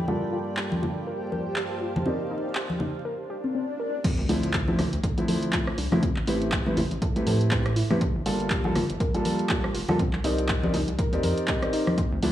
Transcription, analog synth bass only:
4.19 4.26 D2 loud
4.29 4.73 D2 medium
4.79 4.88 D2 medium
4.93 5.00 D2 medium
5.78 5.87 C2 medium
6.17 6.24 A1 loud
6.27 6.72 A1 medium
6.77 6.87 A1 medium
6.91 6.98 A1 medium
7.27 7.83 A2 medium
8.15 8.22 G1 loud
8.26 8.70 G1 medium
8.75 8.85 G1 medium
8.89 8.97 G1 medium
9.74 9.84 F1 medium
10.13 10.21 C2 medium
10.24 10.68 C2 medium
10.74 10.83 C2 medium
10.88 10.95 C2 medium
11.13 11.20 D#2 medium
11.23 11.33 F2 medium
12.12 12.19 D2 loud
12.23 12.32 D2 loud

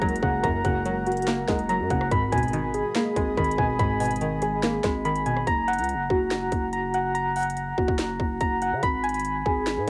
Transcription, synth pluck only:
0.00 0.84 F#3 medium
0.00 0.86 G#3 medium
0.00 0.65 A#3 loud
0.23 0.64 C#3 medium
0.44 1.48 F#2 loud
0.65 1.70 C#3 medium
0.86 1.68 F#3 medium
1.28 2.11 A#3 loud
1.48 2.11 G#3 medium
1.70 2.11 F#3 medium
1.91 2.11 C#3 medium
2.12 3.16 G#2 loud
2.33 3.37 B2 medium
2.53 3.36 D#3 medium
2.95 4.00 A#3 loud
3.16 4.21 G#3 medium
3.37 4.20 D#3 medium
3.58 3.99 B2 medium
3.79 4.84 G#2 loud
4.00 5.05 B2 medium
4.21 5.04 D#3 medium
4.63 5.47 A#3 loud
4.84 5.47 G#3 medium
5.05 5.47 D#3 medium
5.26 5.47 B2 medium

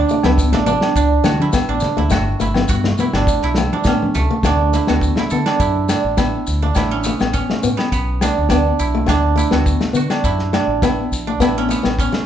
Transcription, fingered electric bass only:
0.24 0.53 C#2 loud
0.53 0.76 A1 medium
0.96 1.18 C#2 medium
1.26 1.48 D3 medium
1.69 1.80 A1 medium
1.98 2.09 D2 medium
2.11 2.34 G1 loud
2.40 2.63 G1 medium
2.70 2.92 G2 medium
3.14 3.25 G1 medium
3.27 3.39 A1 medium
3.43 3.65 B1 medium
3.85 4.07 A2 medium
4.15 4.27 C#2 medium
4.44 4.77 D2 medium
4.89 5.11 D2 medium
5.32 5.43 D3 medium
5.60 5.93 F#2 medium
6.05 6.37 A1 medium
6.48 6.70 D2 medium
6.76 7.10 A1 medium
7.21 7.43 A1 medium
7.64 7.75 A2 medium
7.92 8.26 B1 medium
8.38 8.70 D2 medium
8.80 9.02 B1 medium
9.08 9.42 D2 medium
9.52 9.75 D2 medium
9.94 10.06 D3 medium
10.24 10.58 F#2 medium
10.68 11.01 A1 medium
11.12 11.34 A#1 medium
11.40 11.75 A1 loud
11.85 12.08 A1 medium

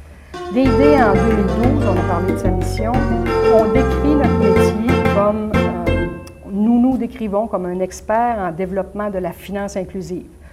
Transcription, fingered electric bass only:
0.64 1.10 F1 medium
1.14 1.59 C2 medium
1.63 2.39 G1 medium
2.45 2.90 F#1 loud
2.94 3.69 F1 medium
3.75 4.20 C2 medium
4.23 4.54 F2 medium
4.56 4.68 F2 medium
4.89 5.01 F2 medium
5.05 5.17 F2 medium
5.54 5.66 F2 medium
5.86 6.02 F1 medium

